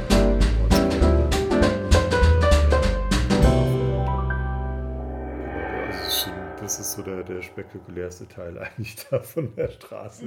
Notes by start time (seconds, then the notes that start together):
Already playing: C5
0.10 G1 G3 A#3 D4 E4, kick, snare, hi-hat pedal
0.40 A1, brush sweep, kick, snare
0.70 E2 G3 B3 C#4 E4, kick, snare, hi-hat pedal
0.90 snare
1.00 D2 F3 G3 C4 E4, brush sweep, kick, snare
1.31 A2 G4, kick, snare, hi-hat pedal
1.50 F3 A3 C4 D4, muted upright bass stroke, snare
1.61 G2 C5, brush sweep, kick, snare
1.91 F2 C5, kick, snare, hi-hat pedal
2.10 B4, snare
2.21 E2, brush sweep, kick, snare
2.41 D5, snare
2.51 D2, kick, snare, hi-hat pedal
2.70 C5, snare
2.82 G1, snare
3.11 B1, snare, hi-hat pedal
3.22 G1
3.30 F1 C2 E3 G3 B3 D4, snare
3.40 C2 B2 C3 G3 E4 C5, kick, crash
3.61 cymbal swell
3.73 G4
3.80 B4
3.88 D5
3.98 G5
4.07 B5
4.18 D6
4.30 G6